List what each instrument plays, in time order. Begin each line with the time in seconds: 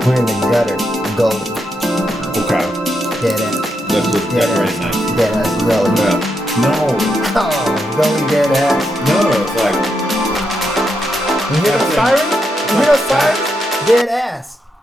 Already playing: synth stab G3 C4 E4 A4, ambient pad D4 G4 C5, analog synth pad A4 G5 C6, string machine E6, riser
0.02 synth arpeggio sound G3, kick, snare, shaker
0.16 closed hi-hat, shaker
0.27 open hi-hat, shaker
0.42 synth stab G3 C4 E4 A4, closed hi-hat, shaker
0.53 kick, snare, shaker
0.68 closed hi-hat, shaker
0.79 analog synth bass A1, synth arpeggio sound A3, open hi-hat, shaker
0.94 synth arpeggio sound C4, closed hi-hat, shaker
1.05 kick, snare, shaker
1.19 analog synth bass A2, synth arpeggio sound A3, closed hi-hat, shaker
1.31 synth arpeggio sound G3, kick, open hi-hat, shaker
1.46 analog synth bass A1, synth arpeggio sound A3, closed hi-hat, shaker
1.56 kick, snare, shaker
1.71 synth arpeggio sound C4, closed hi-hat, shaker
1.82 synth stab F3 D4 E4 C5, synth arpeggio sound A3, open hi-hat, shaker
1.97 synth arpeggio sound G3, closed hi-hat, shaker
2.08 analog synth bass D2, synth arpeggio sound A3, analog synth pad C5 E6, kick, snare, shaker
2.23 closed hi-hat, shaker
2.34 open hi-hat, shaker
2.49 analog synth bass D2, synth stab F3 D4 E4 C5, closed hi-hat, shaker
2.60 kick, snare, shaker
2.74 closed hi-hat, shaker
2.86 analog synth bass D2, synth arpeggio sound C4, open hi-hat, shaker
3.01 synth arpeggio sound D4, closed hi-hat, shaker
3.11 kick, snare, shaker
3.27 analog synth bass D1, synth arpeggio sound C4, closed hi-hat, shaker
3.37 synth arpeggio sound A3, open hi-hat, shaker
3.53 analog synth bass D2, synth arpeggio sound C4, closed hi-hat, shaker
3.64 kick, snare, shaker
3.78 synth arpeggio sound D4, closed hi-hat, shaker
3.89 synth stab F3 B3 E4 A4, synth arpeggio sound A3, analog synth pad A4 B5, open hi-hat, shaker
4.04 synth arpeggio sound G3, closed hi-hat, shaker
4.15 synth arpeggio sound G3, kick, snare, shaker
4.30 closed hi-hat, shaker
4.39 ambient pad B4, open hi-hat, shaker
4.56 synth stab F3 B3 E4 A4, closed hi-hat, shaker
4.67 kick, snare, shaker
4.82 closed hi-hat, shaker
4.92 analog synth bass G1, synth arpeggio sound A3, open hi-hat, shaker
5.07 synth arpeggio sound B3, closed hi-hat, shaker
5.18 kick, snare, shaker
5.33 analog synth bass G2, synth arpeggio sound A3, closed hi-hat, shaker
5.44 synth stab F3 B3 E4 A4, synth arpeggio sound D4, kick, open hi-hat, shaker
5.60 synth arpeggio sound D4, closed hi-hat, shaker
5.71 kick, snare, shaker
5.85 synth stab F3 B3 E4 A4, synth arpeggio sound G3, closed hi-hat, shaker
5.96 analog synth bass G2, synth arpeggio sound D4, open hi-hat, shaker
6.11 synth arpeggio sound D4, closed hi-hat, shaker
6.22 analog synth bass A1, synth arpeggio sound G3, ambient pad D4, analog synth pad G5 C6, string machine D6, kick, snare, shaker
6.37 closed hi-hat, shaker
6.48 snare, open hi-hat, shaker
6.63 synth stab G3 C4 E4 A4, ambient pad C5, closed hi-hat, shaker
6.74 kick, snare, shaker
6.89 closed hi-hat, shaker
7.00 analog synth bass A1, synth arpeggio sound A3, snare, open hi-hat, shaker
7.15 synth arpeggio sound E4, closed hi-hat, shaker
7.25 synth arpeggio sound G3, kick, snare, shaker
7.40 analog synth bass A2, closed hi-hat, shaker
7.52 snare, open hi-hat, shaker
7.66 synth stab G3 C4 E4 A4, closed hi-hat, shaker
7.77 kick, snare, shaker
7.92 closed hi-hat, shaker
8.03 analog synth bass A1, synth arpeggio sound A3, snare, open hi-hat, shaker
8.18 synth arpeggio sound E4, closed hi-hat, shaker
8.29 synth arpeggio sound G3, analog synth pad A5, kick, snare, shaker
8.44 closed hi-hat, shaker
8.55 snare, open hi-hat, shaker
8.69 synth stab G3 C4 E4 A4, closed hi-hat, shaker
8.81 kick, snare, shaker
8.95 closed hi-hat, shaker
9.06 synth arpeggio sound A3, snare, open hi-hat, shaker
9.21 synth arpeggio sound E4, closed hi-hat, shaker
9.33 synth arpeggio sound G3, kick, snare, shaker
9.47 analog synth bass A2, closed hi-hat, shaker
9.58 kick, snare, open hi-hat, shaker
9.73 synth stab G3 C4 E4 A4, closed hi-hat, shaker
9.84 kick, snare, shaker
9.99 closed hi-hat, shaker
10.10 analog synth bass A1, synth arpeggio sound A3, snare, open hi-hat, shaker
10.25 synth arpeggio sound E4, closed hi-hat, shaker
10.35 analog synth bass D2, synth arpeggio sound G3, analog synth pad C5 F5 E6, kick, snare, shaker
10.51 snare, closed hi-hat, shaker
10.60 ambient pad G4, snare, open hi-hat, shaker
10.76 analog synth bass D2, synth stab G3 C4 E4 A4, snare, closed hi-hat, shaker
10.87 synth arpeggio sound G3, kick, snare, shaker
11.03 snare, closed hi-hat, shaker
11.14 analog synth bass D2, snare, open hi-hat, shaker
11.28 synth stab G3 C4 E4 A4, snare, closed hi-hat, shaker
11.40 synth arpeggio sound G3, kick, snare, shaker
11.54 snare, closed hi-hat, shaker
11.65 snare, open hi-hat, shaker
11.80 synth stab G3 C4 E4 A4, snare, closed hi-hat, shaker
11.91 synth arpeggio sound G3, kick, snare, shaker
12.06 snare, closed hi-hat, shaker
12.17 analog synth bass G1, analog synth pad B4 A5 E6, snare, open hi-hat, shaker
12.31 synth stab G3 B3 E4 A4, snare, closed hi-hat, shaker
12.42 synth stab G3 B3 E4 A4, synth arpeggio sound G3, kick, snare, shaker
12.57 snare, closed hi-hat, shaker
12.68 synth stab G3 B3 E4 A4, synth arpeggio sound G3, snare, open hi-hat, shaker
12.76 ambient pad B4
12.83 snare, closed hi-hat, shaker
12.94 synth stab G3 B3 E4 A4, synth arpeggio sound G3, kick, snare, shaker
13.10 snare, closed hi-hat, shaker
13.20 synth stab G3 B3 E4 A4, synth arpeggio sound G3, snare, open hi-hat, shaker
13.35 snare, closed hi-hat, shaker
13.46 synth stab G3 B3 E4 A4, synth arpeggio sound G3, kick, snare, shaker
13.61 analog synth bass G2, snare, closed hi-hat, shaker
13.72 synth stab G3 B3 E4 A4, synth arpeggio sound G3, kick, snare, open hi-hat, shaker
13.87 snare, closed hi-hat, shaker
13.97 synth stab G3 B3 E4, synth arpeggio sound G3, kick, snare, shaker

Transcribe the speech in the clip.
We're in the gutter, gully, Okay. dead ass, That's just dead decorated ass, nicely. dead ass gully. Yeah. No. Oh, gully dead ass. No, it's like You hear like those saying- sirens? You hear like those sirens? Dead ass.